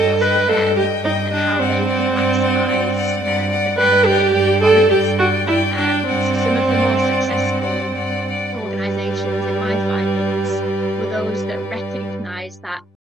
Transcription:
Already playing: cello G2, viola A4, violin D#5 G5
0.22 viola B4, violin D#5 G5
0.49 cello G2, viola A4, violin D#5 G5
0.77 viola G4, violin D#5 G5
1.03 cello G2, viola D#4, violin D#5 G5
1.31 viola D4, violin D#5 G5
1.59 cello G2, viola C4, violin D5 F#5
1.87 violin D5 F#5
2.14 cello G2, violin D5 F#5
2.42 violin D5 F#5
2.68 cello G2, violin D5 F#5
2.95 violin D5 F#5
3.23 cello G2, violin D5 F#5
3.50 violin D5 F#5
3.78 cello G2, viola B4, violin D5 G5
4.06 viola G4, violin D5 G5
4.34 cello G2, violin D5 G5
4.62 viola A4, violin D5 G5
4.90 cello G2, viola G4, violin D5 G5
5.19 viola F#4, violin D5 G5
5.47 cello G2, viola E4, violin D5 G5
5.77 viola D4, violin D5 G5
6.06 cello G2, viola C4, violin D5 F#5
6.37 violin D5 F#5
6.67 cello G2, violin D5 F#5
6.98 violin D5 F#5
7.29 cello G2, violin D5 F#5
7.62 violin D5 F#5
7.94 cello G2, violin D5 F#5
8.28 violin D5 F#5
8.62 cello G2, viola G3, violin B4 D5

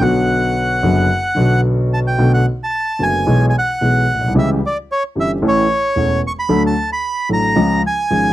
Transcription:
0.00 grand piano B1 B2 D3 F#3 B3 F#4, bandoneon F#5
0.83 grand piano F#1 F#2 D3 F#3 B3 F#4
1.35 grand piano B1 B2 D3 F#3 B3
1.39 grand piano F#4
1.94 bandoneon A5
2.07 bandoneon G5
2.18 grand piano B1 B2 D3 A3 B3 F#4
2.34 bandoneon F#5
2.64 bandoneon A5
2.99 grand piano F#1 F#2 D3 A3 B3 F#4
3.03 bandoneon G#5
3.26 grand piano B1 B2 E3 G#3 B3 G#4
3.50 bandoneon G#5
3.58 bandoneon F#5
3.81 grand piano B1 B2 E3 G#3 B3 G#4
4.14 grand piano A#1
4.21 grand piano B1
4.28 grand piano C2
4.34 grand piano C#2 C#3 E3 G3 C#4 G4
4.38 bandoneon E5
4.66 bandoneon D5
4.92 bandoneon C#5
5.15 grand piano G1 G2 E3 G3 C#4 G4
5.20 bandoneon E5
5.42 grand piano A1 A2 E3 A3 C#4 A4
5.48 bandoneon C#5
5.96 grand piano E1 E2 E3 A3 C#4 A4
6.27 bandoneon C#6
6.39 bandoneon B5
6.49 grand piano D2 D3 F#3 A3 D4 A4
6.67 bandoneon A5
6.93 bandoneon B5
7.29 grand piano A1 A2 F#3 A3 D4 A4
7.33 bandoneon A#5
7.56 grand piano C#2 C#3 F3 G#3 C#4 G#4
7.87 bandoneon G#5
8.11 grand piano G#1 G#2 F3 G#3 C#4 G#4

